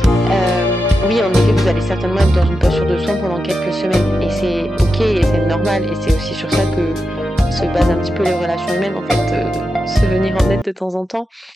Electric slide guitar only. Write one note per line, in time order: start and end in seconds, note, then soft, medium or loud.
3.08 3.20 D#5 medium
3.51 3.92 D5 medium
3.93 5.27 D5 medium
5.23 6.48 C5 medium
8.26 8.70 F5 medium
8.68 8.80 D#5 medium
9.10 9.71 F5 medium
9.75 9.96 F5 medium
9.95 10.39 D#5 medium
10.39 10.62 D5 medium